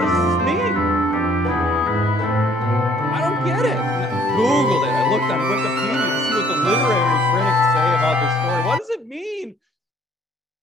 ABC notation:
X:1
M:3/4
L:1/16
Q:1/4=83
K:Am
V:1 name="Violin"
F4 D4 E4 | C4 E2 C D g2 a b | [K:C] c' b a b c' d' e' f' ^f'2 e'2 | d' c' b2 a2 g f g2 a b |]
V:2 name="Oboe"
d2 c B A2 G2 ^G2 B2 | A8- A2 z2 | [K:C] z4 e4 d4 | g4 e4 d4 |]
V:3 name="Lute"
[A,DA]8 [B,DE]4 | [A,CE]12 | [K:C] [CE]8 [A,DA]4 | [Fd]12 |]
V:4 name="Lute" clef=bass
F,,2 G,,2 E,,2 F,,2 E,,2 ^G,,2 | A,,2 B,,2 D,2 C,2 B,,2 G,,2 | [K:C] C,12 | B,,12 |]
V:5 name="Cello" clef=bass
F,,2 G,,2 E,,2 F,,2 E,,2 ^G,,2 | A,,2 B,,2 D,2 C,2 B,,2 G,,2 | [K:C] C,12 | B,,12 |]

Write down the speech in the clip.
does this mean? I don't get it. And I Googled it. I looked on Wikipedia to see what the literary critics say about this story. What does it mean?